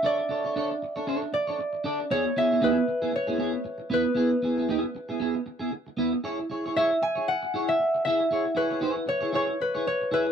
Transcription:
X:1
M:4/4
L:1/16
Q:"Swing 16ths" 1/4=116
K:C#phr
V:1 name="Harp"
d8 z2 d6 | c2 e2 B4 c6 B2- | B8- B2 z6 | z4 e2 g2 f3 e3 e2- |
e2 B4 c2 c2 B2 c2 B2 |]
V:2 name="Clean electric guitar"
[DAc] z [DAc] [DAc] [DAc] z2 [DAc] [DAc]2 z [DAc] z2 [DAd] z | [B,EG] z [B,EG] [B,EG] [B,EG]2 z [B,EG] z [B,EG] [B,EG] z3 [B,EB] z | [B,EG] z [B,EG] [B,EG] [B,EG]2 z [B,EG] [B,EG] z2 [B,EG] z2 [B,EB] z | [EGc] z [EGc] [EGc] [EGc] z2 [EGc] z2 [EGc] z3 [EGe] z |
[EGc] z [EGc] [EGc] [EGc]2 z [EGc] [EGc] z2 [EGc] z2 [EGe] z |]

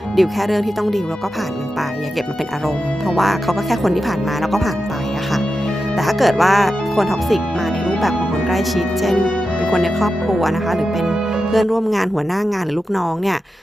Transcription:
X:1
M:6/8
L:1/8
Q:3/8=53
K:G#m
V:1 name="Violin"
G2 B c d f | [K:C#m] e d e ^B2 d | c2 d e f a | g f g d2 f |
e2 z4 |]
V:2 name="Viola"
z6 | [K:C#m] E3 D3 | E3 G3 | E3 F3- |
F3 G B c |]
V:3 name="Grand piano"
G,,3 [B,DG]3 | [K:C#m] C,, G, [EG] ^B,,, G, [DG] | C,, G, G e G E | E,, G, [EG] D,, F, [FB] |
E,, G, B e G B |]
V:4 name="Cello" clef=bass
z6 | [K:C#m] G,6- | G,6 | B,6 |
G,6 |]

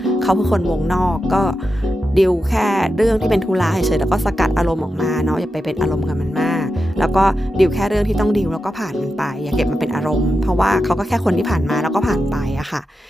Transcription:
X:1
M:4/4
L:1/16
Q:1/4=76
K:G#m
V:1 name="FM electric piano"
[G,B,CF]3 [G,B,CF]3 [G,B,CF] z2 [G,B,CF]4 [G,B,CF]3 | [A,B,DF]3 [A,B,DF]3 [A,B,DF] z2 [A,B,DF]4 [G,B,CF]3 | [G,B,CF]3 [G,B,CF]3 [G,B,CF] z2 [G,B,CF]4 [G,B,CF]3 | [A,B,DF]3 [A,B,DF]3 [A,B,DF] z2 [A,B,DF]2 [A,B,DF]2 [G,B,CG]3 |]
V:2 name="Analog synth bass" clef=bass
z2 E,, E,,,3 E,,, z G,,, z C,, C,, C,, z E,, G,,, | G,,, z G,, G,,,3 G,,, z F,, z D,, z2 E,,,3 | z2 E,, E,,,3 E,,, z G,,, z E,,, z4 z | G,,, z G,, G,,,3 G,,, z F,, z D,, z2 E,,,3 |]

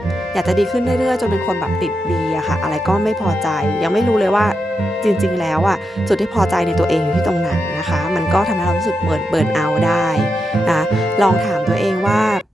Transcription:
X:1
M:4/4
L:1/8
Q:1/4=78
K:F
V:1 name="Violin"
f3 b a4 | g3 e4 z | f3 b a4 | g3 f4 z |]
V:2 name="Viola"
d c A G A2 d c | B A B c B c B2 | A2 c d3 c B | c2 d c A c d _d |]
V:3 name="Violin"
c c c c c c c c | c c c c c c c c | c c c c c c c c | c c c c c c c c |]
V:4 name="Cello" clef=bass
F,, F,, F,, F,, F,, F,, F,, F,, | G,, G,, G,, G,, G,, G,, G,, G,, | F,, F,, F,, F,, F,, F,, F,, F,, | A,, A,, A,, A,, A,, A,, A,, A,, |]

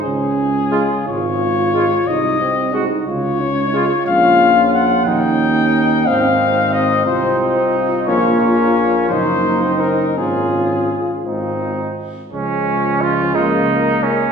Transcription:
X:1
M:6/8
L:1/16
Q:3/8=59
K:Dblyd
V:1 name="Trumpet"
A6 d6 | e4 z2 d6 | [K:Db] f4 g2 =g6 | f4 e2 c2 z4 |
d2 d4 c4 B2 | A6 z6 | d6 B6 |]
V:2 name="Trombone"
D6 F6 | E2 C2 E2 F2 D2 F2- | [K:Db] F4 z2 E6 | C6 F6- |
F6 E6 | F8- F z3 | F,6 D,6 |]
V:3 name="Trumpet"
z4 F z4 z F z | z4 _G z4 z F z | [K:Db] F6 E6 | E6 E6 |
D6 E6 | F4 z2 E4 z2 | D4 F2 E4 D2 |]
V:4 name="French horn"
z4 A, z4 z A, z | z4 A, z4 z A, z | [K:Db] D6 D6 | C6 C6 |
B,6 B,3 C3 | D4 z2 C4 z2 | A,6 B,6 |]
V:5 name="Tuba" clef=bass
D,,6 A,,,6 | C,,6 D,,6 | [K:Db] B,,,6 E,,6 | A,,,6 C,,6 |
B,,,6 G,,,6 | A,,,4 z2 A,,,4 z2 | D,,12 |]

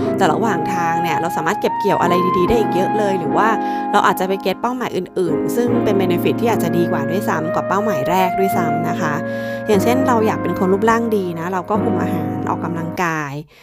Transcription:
X:1
M:4/4
L:1/16
Q:"Swing 16ths" 1/4=74
K:Bbm
V:1 name="Flute"
=e2 a6 b2 c'2 a4 | a6 z8 z2 | d4 e2 e2 f4 d4 | e2 c4 z8 z2 |]
V:2 name="Upright piano"
[C,=G,A,B,=E]6 z4 [C,A,B,EB]2 [C,G,A,B,EF]3 z | [A,CEF]6 z4 [A,CEA]2 [B,,A,CDEF]3 z | [B,,A,B,DF]6 z4 [B,,A,B,DF]4 z2 | [A,,G,B,CEF]6 z4 [A,,G,B,CEG]4 z2 |]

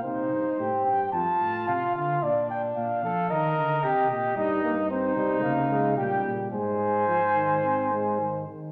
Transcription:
X:1
M:4/4
L:1/8
Q:1/4=110
K:Cm
V:1 name="Cornet"
c3 g =a2 f f | d g f2 e2 e2 | [K:Ab] e2 c2 f2 g z | a6- a z |]
V:2 name="Flugelhorn"
E2 G2 F4 | D3 =A B2 G G | [K:Ab] E2 E4 G z | c6- c z |]
V:3 name="Trombone" clef=bass
z8 | z8 | [K:Ab] G, B, C G, B, A, G,2 | A,2 F, E, C A, E, E, |]
V:4 name="Tuba" clef=bass
C, G,, =A,, G,, F,, A,, C, D, | B,,2 B,, F, E, D, C, B,, | [K:Ab] G,,3 C, D,2 B,, B,, | A,,6- A,, z |]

